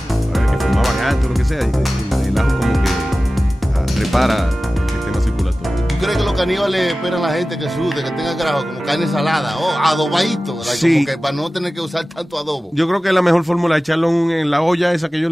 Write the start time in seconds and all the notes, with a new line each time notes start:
0.10 A1, open hi-hat
0.22 closed hi-hat
0.34 A#3 C4 F4 G4, kick, closed hi-hat
0.48 C2, closed hi-hat
0.60 C2 A#3 C4 F4 G4, closed hi-hat
0.72 A#3 C4 F4 G4, kick, closed hi-hat
0.85 clap, closed hi-hat, tambourine
0.98 closed hi-hat
1.11 C2, kick, closed hi-hat
1.23 closed hi-hat
1.36 kick, closed hi-hat
1.48 closed hi-hat
1.61 C2, closed hi-hat
1.73 C2, closed hi-hat
1.86 clap, closed hi-hat, tambourine
1.99 closed hi-hat
2.11 C2, open hi-hat
2.24 closed hi-hat
2.36 A#3 C4 F4 A#4, kick, closed hi-hat
2.49 C2, closed hi-hat
2.62 C2 A#3 C4 F4 G4, closed hi-hat
2.74 A#3 C4 F4 G4, kick, closed hi-hat
2.87 clap, closed hi-hat, tambourine
3.00 closed hi-hat
3.12 C2, kick, closed hi-hat
3.25 closed hi-hat
3.37 kick, closed hi-hat
3.50 closed hi-hat
3.63 C2, kick, closed hi-hat
3.75 C2, closed hi-hat
3.88 snare, closed hi-hat, tambourine
3.96 snare
4.01 snare, closed hi-hat
4.13 C2, snare, closed hi-hat
4.22 snare
4.26 closed hi-hat
4.30 snare
4.38 D3 F3 A#3 D4 F4, kick, closed hi-hat
4.51 closed hi-hat
4.63 A#1, closed hi-hat
4.76 A#3 D4 F4, kick, closed hi-hat
4.89 finger snap, closed hi-hat
5.02 closed hi-hat
5.14 A#1, kick, closed hi-hat
5.27 closed hi-hat
5.39 kick, closed hi-hat
5.52 closed hi-hat
5.64 A#1 A#3 D4 E4, closed hi-hat
5.77 closed hi-hat
5.90 finger snap, closed hi-hat
6.02 A#3 D4 F4, closed hi-hat
6.15 A1 C3 E3 A3 C4 E4, closed hi-hat
6.27 A1, closed hi-hat
6.78 A3 C4 E4
6.90 finger snap
7.66 A3 C4 E4
7.92 finger snap
8.03 A3 C4 G4
8.41 D3 G3 A#3 F4
8.79 G3 A#3 D4
9.68 G3 A#3 F4
10.05 G3 A#3 D4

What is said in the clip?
whatever, que fumaban antes o lo que sea, el, el ajo como que repara el sistema circulatorio. ¿Y tú crees que los caníbales esperan a la gente que sude, que tenga grajo, como carne salada, o adobadito, like, Sí. como que para no tener que usar tanto adobo? Yo creo que la mejor fórmula es echarlo en, en la olla esa que ellos